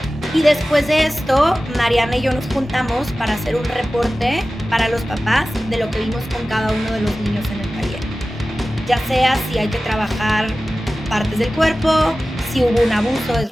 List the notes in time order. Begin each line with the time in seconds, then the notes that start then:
0.04 D1 D2, kick, ride
0.23 D#1 D#2, snare, ride
0.41 F1 F2, snare
0.61 D1 D2 A2 D3, kick, crash, china
0.79 D1 D2 A2, kick
0.89 D2 A2
0.98 D1 D2 A2, kick, snare, china
1.17 A1 D2 A2, kick
1.26 D2 A2
1.36 D1 D2 A2, kick, china
1.45 D2 A2
1.55 A1 D2 A2, kick
1.64 D2 A2
1.74 D1 D2 A2, kick, snare, china
1.83 D2 A2
1.93 D2 A2, kick
2.02 D2 A2
2.12 D1 D2 A2, kick, china
2.30 D1 D2 A2, kick
2.42 D2 A2
2.50 D1 D2 A2, kick, snare, china
2.69 A1 D2 A2, kick
2.79 D2 A2
2.88 D#1 D#2 A#2 D#3, kick, china
2.99 D#2 A#2
3.07 G1 D#2 A#2, kick
3.16 D#2 A#2
3.26 G#1 G#2 D#3 G#3, kick, snare, china
3.36 G#2 D#3
3.46 G#2 D#3, kick
3.57 G#2 D#3
3.64 D1 D2 A2 D3, kick, china
3.83 D1 D2 A2, kick
3.93 D2 A2
4.03 D1 D2 A2, kick, snare, china
4.21 A1 D2 A2, kick
4.31 D2 A2
4.40 D1 D2 A2, kick, china
4.49 D2 A2
4.59 A1 D2 A2, kick
4.69 D2 A2
4.78 D1 D2 A2, kick, snare, china
4.89 D2 A2
4.98 D2 A2, kick
5.07 D2 A2
5.16 D1 D2 A2, kick, china
5.35 D1 D2 A2, kick
5.46 D2 A2
5.55 D1 D2 A2, kick, snare, china
5.73 A1 D2 A2, kick
5.84 D2 A2
5.93 F1 F2 C3 F3, kick, china
6.03 F2 C3
6.12 C2 F2 C3, kick
6.21 F2 C3
6.31 D#1 D#2 A#2 D#3, kick, snare
6.40 D#2 A#2
6.50 D#2 A#2, snare
6.60 D#2 A#2
6.68 D1 D2 A2 D3, kick, china, crash
6.88 D1 D2 A2, kick
6.98 D2 A2
7.07 D1 D2 A2, kick, snare, china
7.25 A1 D2 A2, kick
7.37 D2 A2
7.45 D1 D2 A2, kick, china
7.55 D2 A2
7.64 A1 D2 A2, kick
7.73 D2 A2
7.82 D1 D2 A2, kick, snare, china
7.93 D2 A2
8.02 D2 A2, kick
8.12 D2 A2
8.21 D1 D2 A2 D3, kick, china
8.40 D1 D2 A2, kick
8.49 D2 A2
8.58 D1 D2 A2, kick, snare, china
8.78 A1 D2 A2, kick
8.87 D2 A2
8.96 D#1 D#2 A#2 D#3, kick, china
9.06 D#2 A#2
9.16 G1 D#2 A#2, kick
9.25 D#2 A#2
9.34 G#1 G#2 D#3 G#3, kick, snare, china
9.44 G#2 D#3
9.54 G#2 D#3, kick
9.64 G#2 D#3
9.72 D1 D2 A2 D3, kick, china
9.91 D1 D2 A2, kick
10.02 D2 A2
10.10 D1 D2 A2, kick, snare, china
10.29 A1 D2 A2, kick
10.39 D2 A2
10.48 D1 D2 A2, kick, china
10.59 D2 A2
10.67 A1 D2 A2, kick
10.78 D2 A2
10.86 D1 D2 A2, kick, snare, china
10.98 D2 A2
11.06 D2 A2, kick
11.16 D2 A2
11.25 D1 D2 A2 D3, kick, china
11.44 D1 D2 A2, kick
11.53 D2 A2
11.63 D1 D2 A2, kick, snare, china
11.82 G1 D2 A2, kick
11.91 D2 A2
12.00 F1 F2 C3 F3, kick, china
12.10 F2 C3
12.20 D1 F2 C3, kick
12.29 F2 C3
12.39 D#1 D#2 A#2 D#3, kick, snare
12.48 D#2 A#2
12.57 D#2 A#2, floor tom
12.69 D#2 A#2
12.76 D1 D2, kick, crash
12.96 ride
13.15 D#1 D#2, snare, ride
13.34 D1 D2, kick, ride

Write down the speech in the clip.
Y después de esto, Mariana y yo nos juntamos para hacer un reporte para los papás de lo que vimos con cada uno de los niños en el taller. Ya sea si hay que trabajar partes del cuerpo, si hubo un abuso, es